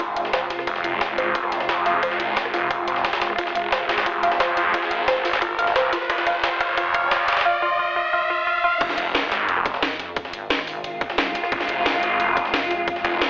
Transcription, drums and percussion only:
0.16 closed hi-hat, ride
0.25 snare
0.33 kick, snare, closed hi-hat, ride
0.50 snare, closed hi-hat, ride
0.59 cross-stick, snare
0.67 kick, closed hi-hat, ride
0.76 snare
0.84 closed hi-hat, ride
1.01 kick, snare, closed hi-hat, ride
1.18 closed hi-hat, ride
1.35 kick, closed hi-hat, ride
1.44 cross-stick
1.52 snare, closed hi-hat, ride
1.60 snare
1.69 kick, snare, closed hi-hat, ride
1.86 snare, closed hi-hat, ride
2.03 kick, closed hi-hat, ride
2.11 snare
2.20 closed hi-hat, ride
2.37 kick, snare, closed hi-hat, ride
2.45 cross-stick, ride
2.54 open hi-hat, ride
2.71 kick, closed hi-hat, ride
2.88 closed hi-hat, ride
2.96 snare
3.04 kick, snare, closed hi-hat, ride
3.13 snare, ride
3.21 snare, closed hi-hat, ride
3.30 cross-stick
3.38 kick, closed hi-hat, ride
3.47 snare
3.55 closed hi-hat, ride
3.72 kick, snare, closed hi-hat, ride
3.89 snare, closed hi-hat, ride
3.98 snare, ride
4.06 kick, closed hi-hat, ride
4.23 snare, closed hi-hat, ride
4.32 snare
4.40 kick, snare, closed hi-hat, ride
4.57 snare, closed hi-hat, ride
4.74 kick, closed hi-hat, ride
4.82 snare
4.91 closed hi-hat, ride
5.08 kick, snare, closed hi-hat, ride
5.16 ride
5.25 open hi-hat, ride
5.33 snare, ride
5.42 kick, closed hi-hat, ride
5.59 closed hi-hat, ride
5.67 snare
5.76 kick, snare, closed hi-hat, ride
5.93 snare, closed hi-hat, ride
6.01 snare
6.10 kick, closed hi-hat, ride
6.18 snare
6.27 kick, closed hi-hat, ride
6.43 kick, snare, closed hi-hat, ride
6.60 kick, closed hi-hat, ride
6.77 kick, closed hi-hat, ride
6.94 kick, closed hi-hat
7.11 kick, snare, closed hi-hat, ride
7.28 kick, snare, closed hi-hat, ride
7.32 snare, ride
7.37 snare, ride
7.41 snare, ride
8.81 kick, closed hi-hat, crash, ride
8.89 snare
8.98 closed hi-hat, ride
9.15 snare, closed hi-hat, ride
9.23 cross-stick
9.32 snare, closed hi-hat, ride
9.49 closed hi-hat, ride
9.57 cross-stick
9.66 kick, snare, closed hi-hat, ride
9.74 snare
9.82 snare, closed hi-hat, ride
9.99 snare, closed hi-hat, ride
10.16 kick, closed hi-hat, ride
10.25 snare
10.33 closed hi-hat, ride
10.50 snare, closed hi-hat, ride
10.59 cross-stick, ride
10.67 open hi-hat, ride
10.84 closed hi-hat, ride
11.01 kick, closed hi-hat, ride
11.10 snare
11.18 snare, closed hi-hat, ride
11.27 snare
11.35 snare, closed hi-hat, ride
11.44 cross-stick, snare
11.52 kick, closed hi-hat, ride
11.60 snare
11.69 closed hi-hat, ride
11.86 snare, closed hi-hat, ride
11.94 cross-stick
12.03 closed hi-hat, ride
12.20 closed hi-hat, ride
12.28 cross-stick
12.37 kick, snare, closed hi-hat, ride
12.45 snare
12.54 snare, closed hi-hat, ride
12.71 snare, closed hi-hat, ride
12.88 kick, closed hi-hat, ride
12.96 snare
13.05 closed hi-hat, ride
13.21 snare, closed hi-hat, ride

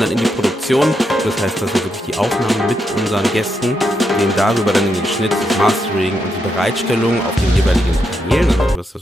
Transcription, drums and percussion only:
0.06 kick, closed hi-hat
0.16 snare
0.25 snare, closed hi-hat
0.35 snare, closed hi-hat
0.43 snare, closed hi-hat
0.63 snare, closed hi-hat
0.72 snare
0.82 closed hi-hat, open hi-hat
0.91 snare, closed hi-hat
1.00 snare, closed hi-hat
1.10 kick, snare
1.18 snare, closed hi-hat
1.29 snare
1.37 kick, closed hi-hat
1.47 snare, closed hi-hat
1.56 kick, closed hi-hat
1.66 snare
1.75 snare, closed hi-hat
1.94 closed hi-hat
2.13 closed hi-hat
2.22 snare
2.31 kick, snare, closed hi-hat
2.40 snare
2.49 snare, closed hi-hat
2.69 closed hi-hat
2.78 snare
2.87 closed hi-hat
2.96 snare
3.06 kick, closed hi-hat
3.16 snare
3.25 snare, closed hi-hat
3.34 snare, closed hi-hat
3.43 closed hi-hat
3.53 closed hi-hat
3.62 closed hi-hat
3.80 kick, closed hi-hat, open hi-hat
3.91 closed hi-hat
4.00 snare, closed hi-hat
4.09 kick, snare
4.19 snare, closed hi-hat
4.29 snare
4.38 kick, closed hi-hat
4.47 snare, closed hi-hat
4.56 kick, closed hi-hat
4.66 snare
4.75 snare, closed hi-hat
4.94 closed hi-hat
5.03 snare
5.12 closed hi-hat
5.31 kick, closed hi-hat
5.40 snare
5.50 snare, closed hi-hat
5.68 snare, closed hi-hat
7.38 kick, closed hi-hat
7.47 snare
7.56 kick, closed hi-hat
7.65 snare
7.75 snare, closed hi-hat
7.93 closed hi-hat
8.03 snare
8.12 closed hi-hat
8.31 kick, closed hi-hat
8.41 snare
8.49 snare, closed hi-hat
8.69 closed hi-hat

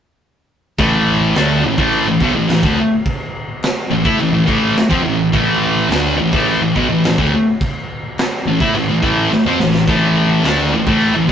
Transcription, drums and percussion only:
0.78 kick, crash
1.35 snare, crash
1.78 kick
1.92 crash
2.20 kick
2.49 snare, crash
2.63 kick
3.06 kick, crash
3.63 snare, crash
4.05 kick
4.20 crash
4.48 kick
4.76 snare, crash
4.91 kick
5.33 kick, crash
5.91 snare, crash
6.33 kick
6.48 crash
6.76 kick
7.04 snare, crash
7.18 kick
7.61 kick, crash
8.18 snare, crash
8.60 kick
8.75 crash
9.03 kick
9.32 snare
9.60 snare
9.74 snare
9.88 kick, crash
10.44 snare, crash
10.87 kick
11.01 crash

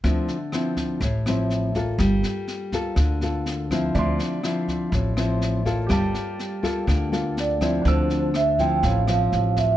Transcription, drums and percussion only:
0.04 kick, snare
0.28 snare
0.52 cross-stick, snare
0.77 kick, snare
1.01 kick, snare
1.26 cross-stick, snare
1.50 snare
1.74 kick, snare
1.99 kick, cross-stick, snare
2.23 snare
2.48 snare
2.72 kick, snare
2.96 kick, cross-stick, snare
3.21 snare
3.46 snare
3.70 kick, cross-stick, snare
3.95 kick, snare
4.19 snare
4.43 cross-stick, snare
4.68 kick, snare
4.92 kick, snare
5.17 cross-stick, snare
5.41 snare
5.66 kick, snare
5.90 kick, cross-stick, snare
6.14 snare
6.39 snare
6.63 kick, snare
6.88 kick, cross-stick, snare
7.13 snare
7.37 snare
7.61 kick, cross-stick, snare
7.85 kick, snare
8.10 snare
8.34 cross-stick, snare
8.59 kick, snare
8.83 kick, snare
9.07 cross-stick, snare
9.32 snare
9.56 kick, snare

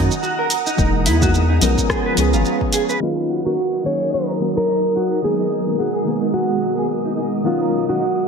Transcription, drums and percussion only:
0.11 shaker
0.23 shaker
0.50 open hi-hat, shaker
0.67 shaker
0.78 kick, shaker
1.06 open hi-hat, shaker
1.22 kick, shaker
1.34 shaker
1.62 open hi-hat, shaker
1.78 kick, shaker
1.90 kick, cross-stick, shaker
2.17 open hi-hat, shaker
2.33 shaker
2.45 shaker
2.61 kick
2.73 open hi-hat, shaker
2.89 shaker

